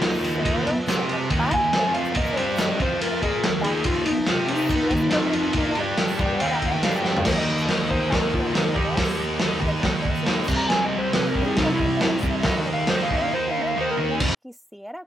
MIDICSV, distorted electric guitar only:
0, 0, Header, 1, 3, 480
1, 0, Start_track
1, 0, Tempo, 426136
1, 511, Time_signature, 4, 2, 24, 8
1, 9147, Tempo, 435098
1, 16018, End_track
2, 0, Start_track
2, 0, Title_t, "Distorted electric guitar"
2, 0, Program_c, 0, 30
2, 0, Note_on_c, 0, 51, 93
2, 11, Note_on_c, 0, 58, 89
2, 24, Note_on_c, 0, 63, 88
2, 458, Note_off_c, 0, 51, 0
2, 472, Note_on_c, 0, 51, 99
2, 481, Note_off_c, 0, 58, 0
2, 490, Note_off_c, 0, 63, 0
2, 494, Note_on_c, 0, 58, 109
2, 503, Note_on_c, 0, 63, 105
2, 726, Note_off_c, 0, 51, 0
2, 737, Note_off_c, 0, 58, 0
2, 742, Note_off_c, 0, 63, 0
2, 987, Note_on_c, 0, 60, 82
2, 992, Note_on_c, 0, 67, 92
2, 992, Note_on_c, 0, 72, 86
2, 1466, Note_off_c, 0, 60, 0
2, 1467, Note_on_c, 0, 51, 87
2, 1468, Note_off_c, 0, 67, 0
2, 1468, Note_off_c, 0, 72, 0
2, 1475, Note_on_c, 0, 63, 94
2, 1477, Note_on_c, 0, 58, 86
2, 1691, Note_off_c, 0, 58, 0
2, 1692, Note_off_c, 0, 51, 0
2, 1705, Note_on_c, 0, 58, 62
2, 1706, Note_on_c, 0, 51, 59
2, 1710, Note_off_c, 0, 63, 0
2, 1904, Note_off_c, 0, 51, 0
2, 1904, Note_off_c, 0, 58, 0
2, 1952, Note_on_c, 0, 53, 80
2, 1964, Note_on_c, 0, 60, 83
2, 1971, Note_on_c, 0, 65, 105
2, 2415, Note_off_c, 0, 60, 0
2, 2417, Note_off_c, 0, 65, 0
2, 2420, Note_on_c, 0, 58, 94
2, 2428, Note_off_c, 0, 53, 0
2, 2431, Note_on_c, 0, 65, 100
2, 2440, Note_on_c, 0, 70, 100
2, 2662, Note_off_c, 0, 58, 0
2, 2666, Note_on_c, 0, 55, 86
2, 2667, Note_off_c, 0, 65, 0
2, 2672, Note_off_c, 0, 70, 0
2, 2687, Note_on_c, 0, 62, 86
2, 2694, Note_on_c, 0, 67, 104
2, 3144, Note_off_c, 0, 55, 0
2, 3150, Note_on_c, 0, 53, 79
2, 3155, Note_off_c, 0, 62, 0
2, 3157, Note_on_c, 0, 60, 101
2, 3158, Note_off_c, 0, 67, 0
2, 3166, Note_on_c, 0, 65, 96
2, 3620, Note_off_c, 0, 60, 0
2, 3621, Note_off_c, 0, 65, 0
2, 3625, Note_off_c, 0, 53, 0
2, 3625, Note_on_c, 0, 58, 73
2, 3635, Note_on_c, 0, 65, 77
2, 3653, Note_on_c, 0, 70, 102
2, 3862, Note_off_c, 0, 58, 0
2, 3867, Note_off_c, 0, 65, 0
2, 3874, Note_on_c, 0, 51, 67
2, 3876, Note_off_c, 0, 70, 0
2, 3877, Note_on_c, 0, 58, 68
2, 4066, Note_off_c, 0, 51, 0
2, 4067, Note_off_c, 0, 58, 0
2, 4104, Note_on_c, 0, 51, 98
2, 4113, Note_on_c, 0, 58, 82
2, 4118, Note_on_c, 0, 63, 100
2, 4315, Note_off_c, 0, 51, 0
2, 4325, Note_off_c, 0, 58, 0
2, 4329, Note_on_c, 0, 51, 96
2, 4338, Note_on_c, 0, 58, 115
2, 4340, Note_off_c, 0, 63, 0
2, 4354, Note_on_c, 0, 63, 92
2, 4569, Note_off_c, 0, 51, 0
2, 4577, Note_off_c, 0, 58, 0
2, 4585, Note_off_c, 0, 63, 0
2, 4814, Note_on_c, 0, 60, 80
2, 4834, Note_on_c, 0, 67, 98
2, 4835, Note_on_c, 0, 72, 115
2, 5284, Note_on_c, 0, 51, 79
2, 5292, Note_off_c, 0, 60, 0
2, 5296, Note_on_c, 0, 58, 92
2, 5302, Note_off_c, 0, 67, 0
2, 5303, Note_off_c, 0, 72, 0
2, 5307, Note_on_c, 0, 63, 85
2, 5510, Note_off_c, 0, 51, 0
2, 5513, Note_off_c, 0, 58, 0
2, 5524, Note_on_c, 0, 51, 61
2, 5526, Note_on_c, 0, 58, 63
2, 5539, Note_off_c, 0, 63, 0
2, 5726, Note_off_c, 0, 51, 0
2, 5727, Note_off_c, 0, 58, 0
2, 5748, Note_on_c, 0, 53, 87
2, 5762, Note_on_c, 0, 60, 89
2, 5769, Note_on_c, 0, 65, 113
2, 6237, Note_off_c, 0, 53, 0
2, 6244, Note_off_c, 0, 60, 0
2, 6247, Note_off_c, 0, 65, 0
2, 6252, Note_on_c, 0, 58, 89
2, 6261, Note_on_c, 0, 65, 117
2, 6269, Note_on_c, 0, 70, 95
2, 6489, Note_off_c, 0, 58, 0
2, 6494, Note_off_c, 0, 65, 0
2, 6498, Note_off_c, 0, 70, 0
2, 6502, Note_on_c, 0, 55, 98
2, 6509, Note_on_c, 0, 62, 105
2, 6516, Note_on_c, 0, 67, 93
2, 6973, Note_off_c, 0, 55, 0
2, 6977, Note_off_c, 0, 62, 0
2, 6980, Note_off_c, 0, 67, 0
2, 6991, Note_on_c, 0, 55, 84
2, 6993, Note_on_c, 0, 62, 93
2, 7006, Note_on_c, 0, 67, 110
2, 7218, Note_off_c, 0, 55, 0
2, 7219, Note_off_c, 0, 62, 0
2, 7226, Note_off_c, 0, 67, 0
2, 7227, Note_on_c, 0, 51, 77
2, 7236, Note_on_c, 0, 58, 91
2, 7236, Note_on_c, 0, 63, 102
2, 7697, Note_off_c, 0, 51, 0
2, 7701, Note_off_c, 0, 58, 0
2, 7701, Note_off_c, 0, 63, 0
2, 7711, Note_on_c, 0, 55, 98
2, 7724, Note_on_c, 0, 62, 106
2, 7731, Note_on_c, 0, 67, 108
2, 8174, Note_on_c, 0, 51, 91
2, 8179, Note_off_c, 0, 55, 0
2, 8186, Note_off_c, 0, 62, 0
2, 8189, Note_off_c, 0, 67, 0
2, 8192, Note_on_c, 0, 58, 107
2, 8201, Note_on_c, 0, 63, 101
2, 8656, Note_off_c, 0, 51, 0
2, 8660, Note_on_c, 0, 51, 78
2, 8666, Note_off_c, 0, 58, 0
2, 8670, Note_on_c, 0, 58, 86
2, 8672, Note_off_c, 0, 63, 0
2, 8677, Note_on_c, 0, 63, 91
2, 8873, Note_off_c, 0, 51, 0
2, 8886, Note_on_c, 0, 51, 82
2, 8893, Note_off_c, 0, 58, 0
2, 8893, Note_off_c, 0, 63, 0
2, 8906, Note_on_c, 0, 58, 85
2, 8907, Note_on_c, 0, 63, 79
2, 9113, Note_off_c, 0, 51, 0
2, 9127, Note_on_c, 0, 51, 98
2, 9133, Note_off_c, 0, 58, 0
2, 9141, Note_off_c, 0, 63, 0
2, 9146, Note_on_c, 0, 58, 97
2, 9154, Note_on_c, 0, 63, 102
2, 9584, Note_off_c, 0, 51, 0
2, 9593, Note_off_c, 0, 58, 0
2, 9596, Note_off_c, 0, 63, 0
2, 9598, Note_on_c, 0, 51, 88
2, 9606, Note_on_c, 0, 58, 83
2, 9610, Note_on_c, 0, 63, 99
2, 9832, Note_off_c, 0, 51, 0
2, 9833, Note_off_c, 0, 58, 0
2, 9841, Note_off_c, 0, 63, 0
2, 9845, Note_on_c, 0, 51, 90
2, 9846, Note_on_c, 0, 58, 81
2, 9854, Note_on_c, 0, 63, 94
2, 10059, Note_off_c, 0, 51, 0
2, 10065, Note_off_c, 0, 58, 0
2, 10069, Note_off_c, 0, 63, 0
2, 10072, Note_on_c, 0, 51, 107
2, 10079, Note_on_c, 0, 58, 108
2, 10083, Note_on_c, 0, 63, 103
2, 10533, Note_off_c, 0, 51, 0
2, 10546, Note_on_c, 0, 51, 74
2, 10548, Note_off_c, 0, 58, 0
2, 10556, Note_off_c, 0, 63, 0
2, 10561, Note_on_c, 0, 58, 80
2, 10569, Note_on_c, 0, 63, 96
2, 10763, Note_off_c, 0, 51, 0
2, 10771, Note_off_c, 0, 58, 0
2, 10776, Note_on_c, 0, 51, 80
2, 10778, Note_off_c, 0, 63, 0
2, 10785, Note_on_c, 0, 58, 100
2, 10791, Note_on_c, 0, 63, 91
2, 11008, Note_off_c, 0, 51, 0
2, 11021, Note_off_c, 0, 58, 0
2, 11021, Note_on_c, 0, 51, 91
2, 11023, Note_off_c, 0, 63, 0
2, 11034, Note_on_c, 0, 58, 102
2, 11036, Note_on_c, 0, 63, 100
2, 11486, Note_off_c, 0, 51, 0
2, 11495, Note_off_c, 0, 58, 0
2, 11499, Note_on_c, 0, 51, 82
2, 11508, Note_on_c, 0, 58, 95
2, 11514, Note_off_c, 0, 63, 0
2, 11527, Note_on_c, 0, 63, 89
2, 11740, Note_off_c, 0, 51, 0
2, 11744, Note_off_c, 0, 58, 0
2, 11746, Note_on_c, 0, 48, 84
2, 11751, Note_on_c, 0, 55, 96
2, 11754, Note_off_c, 0, 63, 0
2, 11759, Note_on_c, 0, 60, 104
2, 11981, Note_off_c, 0, 48, 0
2, 11994, Note_on_c, 0, 48, 93
2, 11997, Note_off_c, 0, 60, 0
2, 11998, Note_off_c, 0, 55, 0
2, 12002, Note_on_c, 0, 55, 105
2, 12011, Note_on_c, 0, 60, 108
2, 12459, Note_off_c, 0, 48, 0
2, 12472, Note_on_c, 0, 48, 83
2, 12478, Note_off_c, 0, 55, 0
2, 12480, Note_off_c, 0, 60, 0
2, 12483, Note_on_c, 0, 55, 84
2, 12494, Note_on_c, 0, 60, 89
2, 12707, Note_off_c, 0, 48, 0
2, 12720, Note_off_c, 0, 60, 0
2, 12720, Note_on_c, 0, 48, 72
2, 12729, Note_off_c, 0, 55, 0
2, 12733, Note_on_c, 0, 55, 96
2, 12733, Note_on_c, 0, 60, 87
2, 12957, Note_off_c, 0, 48, 0
2, 12962, Note_off_c, 0, 60, 0
2, 12967, Note_off_c, 0, 55, 0
2, 12970, Note_on_c, 0, 48, 85
2, 12975, Note_on_c, 0, 60, 95
2, 12980, Note_on_c, 0, 55, 91
2, 13426, Note_off_c, 0, 48, 0
2, 13436, Note_off_c, 0, 55, 0
2, 13439, Note_on_c, 0, 48, 94
2, 13447, Note_off_c, 0, 60, 0
2, 13450, Note_on_c, 0, 55, 96
2, 13460, Note_on_c, 0, 60, 90
2, 13660, Note_off_c, 0, 48, 0
2, 13666, Note_off_c, 0, 55, 0
2, 13673, Note_off_c, 0, 60, 0
2, 13673, Note_on_c, 0, 48, 84
2, 13679, Note_on_c, 0, 55, 86
2, 13686, Note_on_c, 0, 60, 102
2, 13911, Note_off_c, 0, 48, 0
2, 13914, Note_off_c, 0, 55, 0
2, 13918, Note_off_c, 0, 60, 0
2, 13920, Note_on_c, 0, 51, 98
2, 13934, Note_on_c, 0, 63, 113
2, 13937, Note_on_c, 0, 58, 99
2, 14403, Note_off_c, 0, 51, 0
2, 14411, Note_off_c, 0, 58, 0
2, 14417, Note_on_c, 0, 51, 80
2, 14419, Note_off_c, 0, 63, 0
2, 14425, Note_on_c, 0, 58, 83
2, 14433, Note_on_c, 0, 63, 91
2, 14630, Note_off_c, 0, 51, 0
2, 14643, Note_off_c, 0, 58, 0
2, 14643, Note_on_c, 0, 51, 99
2, 14646, Note_off_c, 0, 63, 0
2, 14657, Note_on_c, 0, 58, 90
2, 14659, Note_on_c, 0, 63, 92
2, 14874, Note_off_c, 0, 51, 0
2, 14884, Note_off_c, 0, 58, 0
2, 14887, Note_on_c, 0, 51, 88
2, 14891, Note_off_c, 0, 63, 0
2, 14897, Note_on_c, 0, 58, 93
2, 14904, Note_on_c, 0, 63, 97
2, 15355, Note_off_c, 0, 51, 0
2, 15366, Note_off_c, 0, 58, 0
2, 15368, Note_on_c, 0, 51, 83
2, 15375, Note_off_c, 0, 63, 0
2, 15379, Note_on_c, 0, 58, 76
2, 15388, Note_on_c, 0, 63, 92
2, 15591, Note_off_c, 0, 51, 0
2, 15598, Note_off_c, 0, 58, 0
2, 15604, Note_on_c, 0, 51, 79
2, 15611, Note_on_c, 0, 58, 92
2, 15616, Note_off_c, 0, 63, 0
2, 15629, Note_on_c, 0, 63, 82
2, 15841, Note_off_c, 0, 51, 0
2, 15845, Note_off_c, 0, 58, 0
2, 15854, Note_off_c, 0, 63, 0
2, 15860, Note_on_c, 0, 41, 99
2, 15877, Note_on_c, 0, 48, 101
2, 15907, Note_on_c, 0, 53, 114
2, 16018, Note_off_c, 0, 41, 0
2, 16018, Note_off_c, 0, 48, 0
2, 16018, Note_off_c, 0, 53, 0
2, 16018, End_track
3, 0, Start_track
3, 0, Title_t, "Muted distorted electric guitar strokes"
3, 739, Note_on_c, 9, 29, 55
3, 852, Note_off_c, 9, 29, 0
3, 4583, Note_on_c, 9, 29, 52
3, 4696, Note_off_c, 9, 29, 0
3, 16018, End_track
0, 0, End_of_file